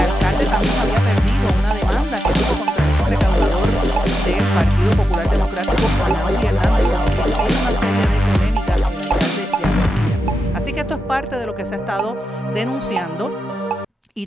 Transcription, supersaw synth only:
0.00 10.03 G3 medium
0.00 10.03 D4 medium
0.00 10.03 D5 medium
0.00 3.19 G5 medium
3.21 10.05 F5 medium
10.07 11.76 G2 medium
10.07 13.85 G3 medium
10.07 13.85 A#4 medium
10.07 11.76 D5 medium
11.78 13.48 C3 medium
11.78 13.48 D#5 medium
13.49 13.85 G2 medium
13.49 13.85 D5 medium

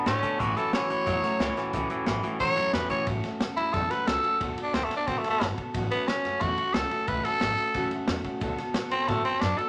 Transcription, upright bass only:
0.07 0.19 A2 medium
0.23 muted upright bass stroke medium
0.40 0.52 A1 medium
0.57 muted upright bass stroke medium
0.74 0.86 E2 medium
0.91 1.03 F#2 medium
1.07 1.19 E2 loud
1.24 muted upright bass stroke medium
1.40 1.53 C#2 medium
1.57 muted upright bass stroke medium
1.74 1.86 C#2 medium
1.90 muted upright bass stroke medium
2.07 2.19 A1 medium
2.24 muted upright bass stroke medium
2.40 2.53 E2 loud
2.57 2.69 E2 medium
2.74 2.86 E2 medium
2.90 muted upright bass stroke medium
3.07 3.19 A1 medium
3.24 muted upright bass stroke medium
3.40 3.53 E2 medium
3.58 3.70 F#2 medium
3.74 3.86 E2 loud
3.91 muted upright bass stroke medium
4.07 4.20 C#2 loud
4.24 muted upright bass stroke medium
4.41 4.53 D2 medium
4.57 muted upright bass stroke medium
4.74 4.87 D2 medium
4.91 muted upright bass stroke medium
5.08 5.20 A2 medium
5.24 5.36 A2 medium
5.41 5.53 G1 medium
5.58 muted upright bass stroke medium
5.75 5.87 A1 loud
5.91 muted upright bass stroke medium
6.08 6.20 E2 loud
6.25 6.37 F#2 medium
6.41 6.54 E2 medium
6.58 muted upright bass stroke medium
6.75 6.87 C#2 loud
6.92 muted upright bass stroke medium
7.08 7.20 C#2 medium
7.25 muted upright bass stroke medium
7.42 7.54 A1 loud
7.58 muted upright bass stroke medium
7.75 7.87 E2 loud
7.92 8.04 E2 medium
8.08 8.21 E2 medium
8.25 muted upright bass stroke medium
8.42 8.54 D2 medium
8.58 muted upright bass stroke medium
8.75 8.87 A2 medium
8.92 9.04 B2 loud
9.08 9.21 A2 loud
9.25 muted upright bass stroke medium
9.42 9.54 F#2 medium
9.59 muted upright bass stroke medium

